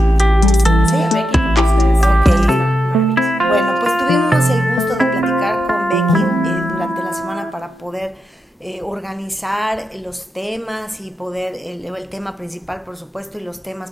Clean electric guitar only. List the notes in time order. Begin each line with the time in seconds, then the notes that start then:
Already playing: G4
0.20 G4
0.65 A4
1.34 E4
1.57 G4
2.03 G4
2.49 A4
3.17 E4
3.40 F4
3.86 F4
4.32 A4
5.00 E4
5.23 F4
5.69 F4
6.15 E4